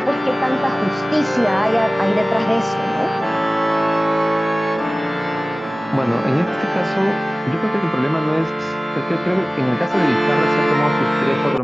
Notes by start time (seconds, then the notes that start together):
0.05 A#1 A#2 D3 G3 D4 D5
1.25 C5
1.64 A#4
2.43 G4
3.21 A1 A2 E3 A3 C#4 A4
4.39 C#5
4.78 A#1 A#2 D3 F3 D4 A4
5.61 A1 A2 E3 A3 C#4
6.03 G4
6.46 D3 F3 A3 D4 G4
7.33 F4
9.90 D3 F3 A3 D4 F4 A4
10.73 A#4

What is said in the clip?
pues qué tanta justicia hay, hay detrás de eso, ¿no? Bueno, en este caso, yo creo que el problema no es, creo, que en el caso de Vizcarra se han tomado sus tres, cuatro